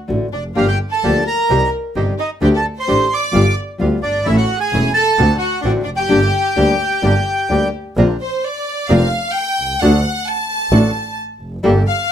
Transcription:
0.08 A1 D3 A3 D4 F#4
0.33 F1 D4 D5
0.55 G1 D3 F3 A#3 D4 F4 G4 F5
0.67 G4 G5
0.90 A4 A5
1.03 D2 D3 F3 A#3 D4 F4 G4
1.25 A#4 A#5
1.49 C2 C3 D#3 G3 C4 D#4 G4
1.95 G1 C3 D#3 G3 C4 D#4 G4
2.19 D#4 D#5
2.41 D2 D3 A3 D4 G4 G5
2.55 A4 A5
2.77 C5 C6
2.87 A1 D3 A3 D4 G4
3.12 D5 D6
3.31 G1 G3 B3 F4
3.78 D2 G3 B3 F4
4.02 G1 D4 D5
4.25 A1 E3 A3 C#4 E4 E5
4.35 F#4 F#5
4.58 G#4 G#5
4.72 E1 E3 A3 C#4 E4
4.93 A4 A5
5.18 D2 D3 A3 C4 D4 F#4
5.38 F#4 F#5
5.61 A1 D3 C4 D4 F#4 D5
5.65 A3 C4 F#4
5.82 D4 D5
5.87 F1
5.95 G4 G5
6.08 G1 D3 G3 A#3 D4 G4
6.56 D2 D3 G3 A#3 D4 G4
7.02 G1 D3 G3 A#3 D4 G4
7.49 D2 D3 G3 A#3 D4 G4
7.97 A#1 D3 A#3 C4 D4 F4 A#4
8.20 C5
8.43 D5
8.89 F1 D3 A#3 C4 D4 F4 A#4 F5
9.35 G5
9.58 C2
9.80 D2 D3 A3 D4 F#4 A4 F#5
10.26 A5
10.71 A1 D3 A3 D4 F#4 A4
11.40 F1
11.63 G1 D3 G3 A#3 D4 G4 A4
11.87 F5

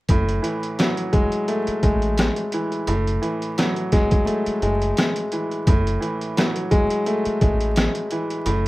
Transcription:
0.09 F#1 A2, kick, closed hi-hat
0.29 closed hi-hat
0.42 E3, closed hi-hat
0.63 closed hi-hat
0.79 F#3, cross-stick, snare, closed hi-hat
0.97 closed hi-hat
1.13 G#3, kick, closed hi-hat
1.32 closed hi-hat
1.48 A3, closed hi-hat
1.67 muted fingered electric bass stroke, closed hi-hat
1.83 A1 G#3, kick, closed hi-hat
2.02 closed hi-hat
2.18 cross-stick, snare, closed hi-hat
2.36 closed hi-hat
2.52 E3, closed hi-hat
2.72 closed hi-hat
2.87 F#1 A2, closed hi-hat
3.07 closed hi-hat
3.22 E3, closed hi-hat
3.42 closed hi-hat
3.58 F#3, cross-stick, snare, closed hi-hat
3.76 closed hi-hat
3.92 G#3, kick, snare, closed hi-hat
4.11 kick, closed hi-hat
4.26 A3, closed hi-hat
4.46 muted fingered electric bass stroke, closed hi-hat
4.62 F#1 G#3, closed hi-hat
4.82 closed hi-hat
4.97 cross-stick, snare, closed hi-hat
5.16 closed hi-hat
5.32 E3, closed hi-hat
5.51 closed hi-hat
5.67 F#1 A2, kick, closed hi-hat
5.87 closed hi-hat
6.01 E3, closed hi-hat
6.21 closed hi-hat
6.37 F#3, cross-stick, snare, closed hi-hat
6.56 closed hi-hat
6.71 G#3, kick, closed hi-hat
6.90 closed hi-hat
7.06 A3, closed hi-hat
7.25 muted fingered electric bass stroke, closed hi-hat
7.41 A1 G#3, kick, closed hi-hat
7.61 closed hi-hat
7.76 cross-stick, snare, closed hi-hat
7.95 closed hi-hat
8.11 E3, closed hi-hat
8.30 closed hi-hat
8.46 F#1 A2, closed hi-hat

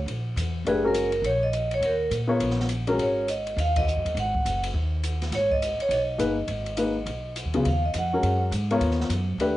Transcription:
0.06 A#1, ride
0.36 E2, hi-hat pedal, ride
0.65 F#1 A3 D4 G4 G#4 B4, ride
0.84 G#3 C#4 F#4 A#4
0.94 hi-hat pedal, ride
1.12 ride
1.22 A#1 C#5, ride
1.43 D#5
1.53 hi-hat pedal, ride
1.71 C#5, ride
1.81 D#2, ride
1.86 A#4
2.11 A#2, hi-hat pedal, ride
2.27 B3 F4 A#4 C#5
2.40 A#1, ride
2.50 snare
2.60 snare
2.69 hi-hat pedal, ride
2.87 G#3 C#4 F#4 A#4, ride
2.98 G#1 C#5, ride
3.28 D#5, hi-hat pedal, ride
3.47 ride
3.56 D#2 F5, ride
3.76 D#5, kick, ride
3.88 hi-hat pedal
3.97 F#2
4.05 D#2, ride
4.15 G#1, ride
4.19 F#5
4.35 kick
4.45 F#1, hi-hat pedal, ride
4.63 ride
4.74 D#2
5.03 hi-hat pedal, ride
5.22 snare, ride
5.31 G#1 C#5, snare, ride
5.51 D#5, kick
5.62 hi-hat pedal, ride
5.78 C#5, muted upright bass stroke, ride
5.89 B1 D#5, ride
6.18 G1 A#3 D#4 G#4 B4, hi-hat pedal, ride
6.48 G#1, ride
6.66 ride
6.77 A#3 D#4 G#4 B4, hi-hat pedal, ride
7.06 B1, ride
7.36 hi-hat pedal, ride
7.45 D#2
7.54 C#2 C#3 F#3 B3 F4 G#4, ride
7.65 D#2 F5, ride
7.85 D#5
7.94 F2, hi-hat pedal, ride
7.98 F#5
8.13 G#3 C#4 F#4 A#4
8.23 F#2, ride
8.51 G#2, hi-hat pedal, ride
8.71 B3 F4 A#4 C#5, ride
8.80 D#2, ride
8.91 snare
9.00 snare
9.09 F#2, hi-hat pedal, ride
9.38 D#2 A3 D4 G4 B4, ride

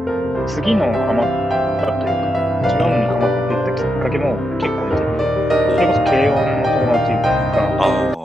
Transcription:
Already playing: F2 C3 F3 A3 C4 F4 A4 C5
0.07 F3 A#4
0.24 C3
0.35 C2 E4 G4 C5
0.52 G2
0.64 E3 D5
0.82 G3
0.93 C4 G4 C5 E5
1.10 G3
1.22 E3 F5
1.38 G2
1.51 E3 C5 E5 G5
1.67 G2
1.79 G3 E5
1.94 C4
2.07 E3 F5
2.22 G2
2.35 E3 E5
2.51 G2
2.61 B1 B4 D5 F5
2.79 B2
2.92 D3 D5
3.08 G3
3.21 D4 G4 B4 D5
3.38 G3
3.50 D4 C5
3.66 G3
3.79 C2 A#4
3.95 G2
4.10 E3
4.23 G3
4.38 C4
4.51 E4
4.62 G4 A4
4.78 E4
4.91 D#2 D#4 G4 A#4
5.07 A#2
5.19 D#3 D5
5.36 G3
5.50 D4 G4 A#4 D#5
5.65 G3
5.78 D#3 F5
5.95 A#2
6.06 D#3 D5 D#5 G5
6.24 A#2
6.36 G3 D#5
6.53 D4
6.64 D#3 D5 D#5 G5
6.81 A#2
6.94 D#3 F5
7.11 A#2
7.24 C2 C5 D#5 G5
7.41 G2
7.53 D#3 D#5
7.71 G3
7.83 C4 G4 C5 D#5
8.00 G3

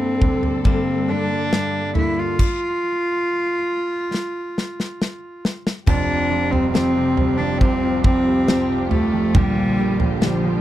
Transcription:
Already playing: G2 D3 G3 A#3 C4 D4 A4
0.21 D3, kick, floor tom
0.43 floor tom
0.64 G2 D3 G3 A#3 C4 D4 A4, kick
1.08 D3 G3 A#3 D4 A4
1.51 G2 G3 A#3 D4 A4, snare
1.95 D3 G3 A#3 D4 E4 A4, floor tom
2.19 F4
2.39 kick, crash
4.14 snare
4.58 snare
4.80 snare
5.02 snare
5.45 snare
5.67 snare
5.86 F1 F2 F3 C4 D4 F4 G4, kick, floor tom, crash
6.09 C3
6.30 F3 C4 F4 G4
6.51 G3 C4, floor tom
6.73 F3 C4 F4 G4, snare
6.95 C3
7.17 G3, floor tom
7.38 F3 D4
7.59 C2 C3 F3 C4 F4, kick
7.64 G4
7.84 C3
8.04 F3 C4 F4 G4, kick
8.27 G3
8.48 F3 C4 F4 G4, snare
8.70 C3
8.90 G3 A3 C4 F4 G4, floor tom
9.14 F3
9.34 A#1 A#2 D3 F3 G3 A#3 D4 G4, kick, floor tom
9.57 F3
9.77 F3 G3 A#3 D4 G4
9.99 A#2 F3, floor tom
10.21 A#2 D3 F3 G3 D4 G4, snare
10.43 F3

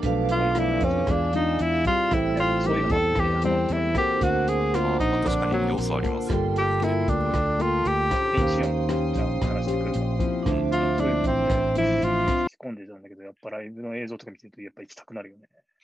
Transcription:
Already playing: F5
0.00 B1 F3 D4 A4 B4 A5 D6, kick, closed hi-hat
0.05 B2 A3 D4 F5
0.29 F4, closed hi-hat
0.55 F3 A3 D4, cross-stick, closed hi-hat
0.59 E4
0.81 F2 C#4, kick, closed hi-hat
1.07 E2 E3 G#3 D4 F4 G#4 D5 F5 G#5 E6, kick, cross-stick, closed hi-hat
1.11 D4
1.33 G#3 D4 D#4 F4, closed hi-hat
1.59 E2 E4, closed hi-hat
1.85 G3 C4 E4 F4, kick, closed hi-hat
2.09 A1 E4 A4 C5 G5 A5, kick, cross-stick, closed hi-hat
2.13 A2 E4 G5
2.37 F4, closed hi-hat
2.64 G3 C4 E4 G4, closed hi-hat
2.90 E2 A4, kick, closed hi-hat
3.15 E2 E3, kick, cross-stick, closed hi-hat
3.20 G4
3.42 G3 C4 E4, closed hi-hat
3.69 E2 E4, closed hi-hat
3.93 A#3 C4 E4 F#4 A4 C5 G5, kick, cross-stick, closed hi-hat
3.98 G4
4.18 D2 D4 A#4 F#5 C6, kick, closed hi-hat
4.22 D3 F#4 C5 F#5 D6
4.48 G#4, closed hi-hat
4.73 A#3 C4 F4 F#4, cross-stick, closed hi-hat
4.99 A#1 D#4, kick, closed hi-hat
5.25 A#1 D3 D4, kick, cross-stick, closed hi-hat
5.50 F#3 A#3 C4 F#4, closed hi-hat
5.78 A#1, closed hi-hat
6.02 A#3 F4 A4, kick, closed hi-hat
6.27 G1 G3 F4 A4 G5, kick, cross-stick, closed hi-hat
6.33 G5
6.56 G4, closed hi-hat
6.81 A#3 E4 F4 A4, closed hi-hat
7.08 D2 D4, kick, closed hi-hat
7.33 D2 D3, kick, cross-stick, closed hi-hat
7.58 A#3 F4 A4, closed hi-hat
7.85 D2 G4, closed hi-hat
8.11 C#4 G4 C5, kick, cross-stick, closed hi-hat
8.35 D#2 D#3 C#4 G4 C6 D#6, kick, closed hi-hat
8.39 C5 F5
8.63 closed hi-hat
8.89 C#4 G4 C5, cross-stick, closed hi-hat
9.15 A#1, kick, closed hi-hat
9.41 A#1 A#2, kick, cross-stick, closed hi-hat
9.66 C#4 G4 C5, closed hi-hat
9.94 A#1, closed hi-hat
10.19 F3 C4 E4, kick, closed hi-hat
10.43 D3 D4 C5 E5 D6, kick, cross-stick, closed hi-hat
10.47 D2 C5 E5
10.72 F4, closed hi-hat
10.98 F3 C4 D4 E4, closed hi-hat
11.24 A1 C4, kick, closed hi-hat
11.50 A1 A2, kick, cross-stick, closed hi-hat
11.76 F3 C4 E4, closed hi-hat
12.02 A1 F4, closed hi-hat
12.27 F3 C4, kick, cross-stick, closed hi-hat

